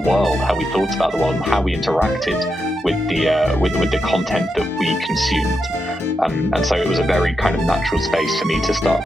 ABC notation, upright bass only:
X:1
M:4/4
L:1/8
Q:"Swing" 1/4=212
K:Cmix
V:1 name="Upright bass" clef=bass
C,,4 G,,,4 | C,,2 C,,2 D,,2 E,,2 | F,,4 A,,,2 B,,,2 | C,,2 C,,2 D,,2 E,,2 |
F,,4 C,,4 | F,,4 C,,4 | C,,4 G,,,4 | E,,4 A,,,4 |]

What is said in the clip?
world how we thought about the world and how we interacted with the uh, with, with the content that we consumed. Um, and so it was a very kind of natural space for me to start